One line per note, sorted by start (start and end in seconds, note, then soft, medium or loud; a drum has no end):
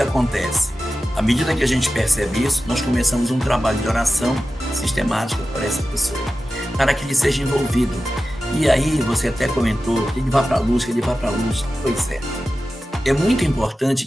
0.00 1.94 D3 medium
0.00 1.94 F4 medium
0.08 0.41 D2 medium
0.08 1.96 G3 medium
0.08 0.30 F4 medium
0.08 0.30 A4 medium
0.08 0.30 D5 medium
0.08 0.30 D6 medium
0.08 kick loud
0.08 ride medium
0.08 shaker medium
0.20 clap soft
0.20 open hi-hat medium
0.20 shaker soft
0.32 open hi-hat loud
0.43 0.77 D2 loud
0.43 0.58 F4 medium
0.43 0.58 A4 medium
0.43 0.58 C5 medium
0.43 0.58 C6 medium
0.43 cross-stick medium
0.43 shaker medium
0.55 kick loud
0.55 clap loud
0.55 ride medium
0.55 shaker medium
0.67 shaker soft
0.79 1.01 D2 loud
0.79 0.93 F4 loud
0.79 0.93 A4 medium
0.79 0.93 E5 loud
0.79 0.93 E6 loud
0.79 open hi-hat loud
0.91 shaker medium
1.03 1.36 D2 loud
1.03 1.23 F4 medium
1.03 1.23 A4 medium
1.03 1.23 C5 medium
1.03 1.23 C6 medium
1.03 kick loud
1.03 ride medium
1.03 shaker medium
1.15 shaker soft
1.27 open hi-hat loud
1.39 1.48 D2 loud
1.39 1.48 F4 medium
1.39 1.48 A4 medium
1.39 1.48 E5 loud
1.39 1.48 E6 loud
1.39 cross-stick medium
1.39 shaker medium
1.51 1.84 D2 medium
1.51 1.83 E6 medium
1.51 kick loud
1.51 clap loud
1.51 ride medium
1.51 shaker medium
1.63 shaker soft
1.74 open hi-hat loud
1.86 1.96 D2 medium
1.86 1.95 F4 medium
1.86 1.95 A4 medium
1.86 1.95 C5 loud
1.86 1.95 C6 medium
1.86 shaker medium
1.98 2.32 C2 loud
1.98 5.75 E3 medium
1.98 3.87 C4 medium
1.98 2.21 C4 medium
1.98 13.37 D4 medium
1.98 2.21 D4 medium
1.98 2.21 E4 medium
1.98 2.21 G4 medium
1.98 2.21 D5 medium
1.98 2.21 D6 medium
1.98 kick loud
1.98 ride medium
1.98 shaker medium
2.10 shaker soft
2.22 open hi-hat loud
2.34 2.67 C2 loud
2.34 2.48 C4 medium
2.34 2.48 D4 medium
2.34 2.48 E4 medium
2.34 2.48 G4 medium
2.34 2.48 C5 medium
2.34 2.48 C6 medium
2.34 cross-stick medium
2.34 shaker medium
2.46 kick loud
2.46 clap loud
2.46 ride medium
2.46 shaker medium
2.58 shaker soft
2.70 2.91 C2 loud
2.70 2.84 C4 loud
2.70 2.84 D4 medium
2.70 2.84 E4 medium
2.70 2.84 G4 medium
2.70 2.84 E5 loud
2.70 2.84 E6 loud
2.70 open hi-hat loud
2.82 shaker medium
2.93 3.11 C2 medium
2.93 3.14 C4 medium
2.93 3.14 D4 medium
2.93 3.14 E4 medium
2.93 3.14 G4 medium
2.93 3.14 C5 medium
2.93 3.14 C6 medium
2.93 kick loud
2.93 ride medium
2.93 shaker medium
3.06 shaker soft
3.17 open hi-hat loud
3.29 cross-stick medium
3.29 shaker medium
3.41 3.63 C2 loud
3.41 3.61 C4 medium
3.41 3.61 D4 medium
3.41 3.61 E4 medium
3.41 3.61 G4 medium
3.41 3.61 E5 medium
3.41 3.61 E6 medium
3.41 kick loud
3.41 clap loud
3.41 ride medium
3.41 shaker medium
3.53 shaker soft
3.65 3.86 C2 loud
3.65 3.86 C4 loud
3.65 3.86 D4 medium
3.65 3.86 E4 loud
3.65 3.86 G4 medium
3.65 3.86 E5 loud
3.65 3.86 E6 loud
3.65 open hi-hat loud
3.77 shaker medium
3.89 4.22 C2 loud
3.89 9.56 A#3 medium
3.89 4.11 C4 medium
3.89 4.11 D4 medium
3.89 4.11 E4 medium
3.89 4.11 G4 medium
3.89 4.11 D5 medium
3.89 4.11 D6 medium
3.89 kick loud
3.89 ride medium
3.89 shaker medium
4.01 clap soft
4.01 open hi-hat medium
4.01 shaker soft
4.13 open hi-hat loud
4.24 4.58 C2 loud
4.24 4.39 C4 medium
4.24 4.39 D4 medium
4.24 4.39 E4 medium
4.24 4.39 G4 medium
4.24 4.39 C5 medium
4.24 4.39 C6 medium
4.24 cross-stick medium
4.24 shaker medium
4.36 kick loud
4.36 clap loud
4.36 ride medium
4.36 shaker medium
4.48 shaker soft
4.60 4.82 C2 loud
4.60 4.74 C4 loud
4.60 4.74 D4 medium
4.60 4.74 E4 medium
4.60 4.74 G4 medium
4.60 4.74 E5 loud
4.60 4.74 E6 loud
4.60 open hi-hat loud
4.72 shaker medium
4.84 5.02 C2 loud
4.84 5.04 C4 medium
4.84 5.04 D4 medium
4.84 5.04 E4 medium
4.84 5.04 G4 medium
4.84 5.04 C5 medium
4.84 5.04 C6 medium
4.84 kick loud
4.84 ride medium
4.84 shaker medium
4.96 shaker soft
5.08 open hi-hat loud
5.20 cross-stick medium
5.20 shaker medium
5.32 5.53 C2 medium
5.32 5.52 C4 medium
5.32 5.52 D4 medium
5.32 5.52 E4 medium
5.32 5.52 G4 medium
5.32 5.52 E5 medium
5.32 5.52 E6 medium
5.32 kick loud
5.32 clap loud
5.32 ride medium
5.32 shaker medium
5.44 shaker soft
5.55 5.77 C2 loud
5.55 5.76 C4 loud
5.55 5.76 D4 medium
5.55 5.76 E4 medium
5.55 5.76 G4 medium
5.55 5.76 E5 loud
5.55 5.76 E6 loud
5.55 open hi-hat loud
5.67 shaker medium
5.79 6.13 A#1 medium
5.79 13.37 F3 medium
5.79 6.02 F4 medium
5.79 6.02 A#4 medium
5.79 6.02 D5 medium
5.79 6.02 D6 medium
5.79 kick loud
5.79 ride medium
5.79 shaker medium
5.91 shaker soft
6.03 open hi-hat loud
6.15 6.48 A#1 loud
6.15 6.29 F4 medium
6.15 6.29 A#4 medium
6.15 6.29 C5 medium
6.15 6.29 C6 medium
6.15 cross-stick medium
6.15 shaker medium
6.27 kick loud
6.27 clap loud
6.27 ride medium
6.27 shaker medium
6.39 shaker soft
6.50 6.72 A#1 loud
6.50 6.65 F4 loud
6.50 6.65 A#4 medium
6.50 6.65 F5 loud
6.50 6.65 F6 loud
6.50 open hi-hat loud
6.63 shaker medium
6.74 6.92 A#1 loud
6.74 6.95 F4 medium
6.74 6.95 A#4 medium
6.74 6.95 C5 medium
6.74 6.95 C6 medium
6.74 kick loud
6.74 ride medium
6.74 shaker medium
6.86 shaker soft
6.98 open hi-hat loud
7.10 cross-stick medium
7.10 shaker medium
7.22 7.44 A#1 loud
7.22 7.42 F4 medium
7.22 7.42 A#4 medium
7.22 7.42 F5 medium
7.22 7.42 F6 medium
7.22 kick loud
7.22 clap loud
7.22 ride medium
7.22 shaker medium
7.34 shaker soft
7.46 7.67 A#1 loud
7.46 7.67 F4 loud
7.46 7.67 A#4 medium
7.46 7.67 F5 loud
7.46 7.67 F6 loud
7.46 open hi-hat loud
7.58 shaker medium
7.70 8.03 A#1 medium
7.70 7.92 F4 medium
7.70 7.92 A#4 medium
7.70 7.92 D5 medium
7.70 7.92 D6 medium
7.70 kick loud
7.70 ride medium
7.70 shaker medium
7.82 clap soft
7.82 open hi-hat medium
7.82 shaker soft
7.93 open hi-hat loud
8.05 8.39 A#1 loud
8.05 8.20 F4 medium
8.05 8.20 A#4 medium
8.05 8.20 C5 medium
8.05 8.20 C6 medium
8.05 cross-stick medium
8.05 shaker medium
8.17 kick loud
8.17 clap loud
8.17 ride medium
8.17 shaker medium
8.29 shaker soft
8.41 8.63 A#1 loud
8.41 8.55 F4 loud
8.41 8.55 A#4 medium
8.41 8.55 F5 loud
8.41 8.55 F6 loud
8.41 open hi-hat loud
8.53 shaker medium
8.65 8.98 A#1 loud
8.65 8.85 F4 medium
8.65 8.85 A#4 medium
8.65 8.85 C5 medium
8.65 8.85 C6 medium
8.65 kick loud
8.65 ride medium
8.65 shaker medium
8.77 open hi-hat medium
8.77 shaker soft
8.89 open hi-hat loud
9.01 9.10 A#1 loud
9.01 9.10 F4 loud
9.01 9.10 A#4 medium
9.01 9.10 F5 loud
9.01 9.10 F6 loud
9.01 cross-stick medium
9.01 shaker medium
9.13 9.46 A#1 medium
9.13 9.45 F4 medium
9.13 9.45 F5 medium
9.13 9.45 F6 loud
9.13 kick loud
9.13 clap loud
9.13 ride medium
9.13 shaker medium
9.25 shaker soft
9.36 open hi-hat loud
9.48 9.58 A#1 loud
9.48 9.57 F4 medium
9.48 9.57 A#4 medium
9.48 9.57 C5 loud
9.48 9.57 C6 medium
9.48 shaker medium
9.60 9.94 F1 loud
9.60 9.83 C4 medium
9.60 9.83 D4 medium
9.60 9.83 F4 medium
9.60 13.37 A4 medium
9.60 9.83 A4 medium
9.60 9.83 D5 medium
9.60 9.83 D6 medium
9.60 kick loud
9.60 ride medium
9.60 shaker medium
9.72 shaker soft
9.84 open hi-hat loud
9.96 10.29 F1 loud
9.96 10.10 C4 medium
9.96 10.10 D4 medium
9.96 10.10 F4 medium
9.96 10.10 A4 medium
9.96 10.10 C5 medium
9.96 10.10 C6 medium
9.96 cross-stick medium
9.96 shaker medium
10.08 kick loud
10.08 clap loud
10.08 ride medium
10.08 shaker medium
10.20 shaker soft
10.32 10.53 F1 loud
10.32 10.46 C4 loud
10.32 10.46 D4 medium
10.32 10.46 F4 medium
10.32 10.46 A4 medium
10.32 10.46 F5 loud
10.32 10.46 F6 loud
10.32 open hi-hat loud
10.44 shaker medium
10.55 10.73 F1 loud
10.55 10.76 C4 medium
10.55 10.76 D4 medium
10.55 10.76 F4 medium
10.55 10.76 A4 medium
10.55 10.76 C5 medium
10.55 10.76 C6 medium
10.55 kick loud
10.55 ride medium
10.55 shaker medium
10.67 shaker soft
10.79 open hi-hat loud
10.91 cross-stick medium
10.91 shaker medium
11.03 11.24 F1 medium
11.03 11.23 C4 medium
11.03 11.23 D4 medium
11.03 11.23 F4 medium
11.03 11.23 A4 medium
11.03 11.23 F5 medium
11.03 11.23 F6 medium
11.03 kick loud
11.03 clap loud
11.03 ride medium
11.03 shaker medium
11.15 shaker soft
11.27 11.48 F1 loud
11.27 11.48 C4 loud
11.27 11.48 D4 medium
11.27 11.48 F4 medium
11.27 11.48 A4 loud
11.27 11.48 F5 loud
11.27 11.48 F6 loud
11.27 open hi-hat loud
11.39 shaker medium
11.51 11.84 F1 medium
11.51 11.73 C4 medium
11.51 11.73 D4 medium
11.51 11.73 F4 medium
11.51 11.73 A4 medium
11.51 11.73 D5 medium
11.51 11.73 D6 medium
11.51 kick loud
11.51 ride medium
11.51 shaker medium
11.63 clap soft
11.63 open hi-hat medium
11.63 shaker soft
11.74 open hi-hat loud
11.86 12.20 F1 loud
11.86 12.01 C4 medium
11.86 12.01 D4 medium
11.86 12.01 F4 medium
11.86 12.01 A4 medium
11.86 12.01 C5 medium
11.86 12.01 C6 medium
11.86 cross-stick medium
11.86 shaker medium
11.98 kick loud
11.98 clap loud
11.98 ride medium
11.98 shaker medium
12.10 shaker soft
12.22 12.43 F1 loud
12.22 12.36 C4 loud
12.22 12.36 D4 medium
12.22 12.36 F4 medium
12.22 12.36 A4 medium
12.22 12.36 F5 loud
12.22 12.36 F6 loud
12.22 open hi-hat loud
12.34 shaker medium
12.46 12.64 F1 loud
12.46 12.66 C4 medium
12.46 12.66 D4 medium
12.46 12.66 F4 medium
12.46 12.66 A4 medium
12.46 12.66 C5 medium
12.46 12.66 C6 medium
12.46 kick loud
12.46 ride medium
12.46 shaker medium
12.58 shaker soft
12.70 open hi-hat loud
12.82 cross-stick medium
12.82 shaker medium
12.93 13.15 F2 loud
12.93 13.14 C4 medium
12.93 13.14 D4 medium
12.93 13.14 F4 medium
12.93 13.14 A4 medium
12.93 13.14 F5 medium
12.93 13.14 F6 medium
12.93 kick loud
12.93 clap loud
12.93 ride medium
12.93 shaker medium
13.06 shaker soft
13.17 13.39 F1 loud
13.17 13.38 C4 loud
13.17 13.38 D4 medium
13.17 13.38 F4 medium
13.17 13.38 A4 medium
13.17 13.38 F5 loud
13.17 13.38 F6 loud
13.17 open hi-hat loud
13.29 shaker medium
13.41 13.67 D2 medium
13.41 13.67 D3 medium
13.41 13.67 A3 medium
13.41 13.67 F4 medium
13.41 13.64 D6 medium
13.41 kick loud
13.41 ride medium
13.41 shaker medium
13.53 shaker soft